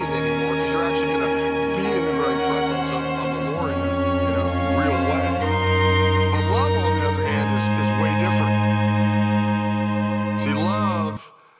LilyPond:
<<
  \new Staff \with { instrumentName = "Violin" } { \time 4/4 \key ees \dorian \tempo 4 = 64 aes''2 ges''2 | r4 f''4 c'''4 bes''4 | aes''2. r4 | }
  \new Staff \with { instrumentName = "Violin" } { \time 4/4 \key ees \dorian bes'2 bes'4 c''4 | des''4 des''8 c''8 bes'4 bes'4 | c''1 | }
  \new Staff \with { instrumentName = "Viola" } { \time 4/4 \key ees \dorian des'2 des'2 | des'4 des'4 ees'4 ees'4 | ees'1 | }
  \new Staff \with { instrumentName = "Cello" } { \clef bass \time 4/4 \key ees \dorian ees,1 | f,2 ges,2 | aes,1 | }
>>